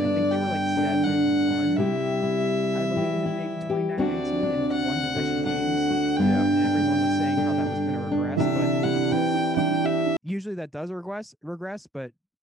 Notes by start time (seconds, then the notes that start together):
Already playing: G2 D3 B3 D5
0.05 D4
0.31 G5
0.77 D3 D4
1.04 D4 F#5
1.51 D4
1.76 C3 G3 E4 G4 E5
2.23 E4
2.96 E3 G4
3.26 E4
3.70 G4
3.98 D2 C4 D4 F#4 D5
4.43 D4
4.72 F#5
5.16 D3 F#4
5.45 D4 F#5
5.90 F#4
6.17 G2 B3 D4 G5
6.64 D4
7.37 D3 D4
7.66 D4
8.11 D4
8.37 C3 E3 D4 E5
8.60 D4
8.82 E4 G4 F#5
8.96 D4
9.11 E3 C4 G5
9.34 D4
9.56 E3 D4 G5
9.70 D4
9.84 G4 E5
10.05 D4